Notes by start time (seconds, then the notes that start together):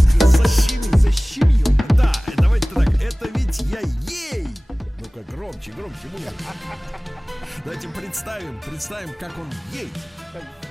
Already playing: D1
0.10 cabasa
0.20 B1 G3 E4 B4, closed hi-hat, percussion blips
0.34 percussion blips, cabasa
0.45 kick, cross-stick, closed hi-hat, cabasa
0.58 E1, percussion blips, cabasa
0.69 closed hi-hat
0.83 cabasa
0.93 E1, kick
1.07 percussion blips
1.17 closed hi-hat
1.41 kick, percussion blips
1.66 G1, closed hi-hat, percussion blips
1.79 percussion blips
1.90 kick
2.03 percussion blips
2.14 closed hi-hat
2.28 percussion blips
2.38 kick
2.62 closed hi-hat, percussion blips
2.76 A1
2.87 E1, kick, percussion blips
3.11 closed hi-hat
3.24 percussion blips
3.35 kick
3.49 percussion blips
3.59 G1, closed hi-hat
3.73 percussion blips
3.83 kick, percussion blips
4.08 closed hi-hat, percussion blips
4.32 kick, closed hi-hat
4.45 percussion blips
4.56 closed hi-hat
4.70 A1, percussion blips
4.80 E1, kick
5.04 closed hi-hat, percussion blips
5.28 kick, percussion blips
5.53 G1, closed hi-hat
5.66 percussion blips
5.77 kick
5.91 percussion blips
6.01 closed hi-hat
6.25 kick, percussion blips
6.49 closed hi-hat, percussion blips
6.63 A1
6.74 E1, kick
6.87 percussion blips
6.98 closed hi-hat
7.11 closed hi-hat, percussion blips
7.22 kick
7.46 G1, closed hi-hat, percussion blips
7.60 kick, percussion blips
7.70 kick, percussion blips
7.95 B1, closed hi-hat, percussion blips
8.08 E2, percussion blips
8.19 kick, closed hi-hat
8.33 percussion blips
8.43 closed hi-hat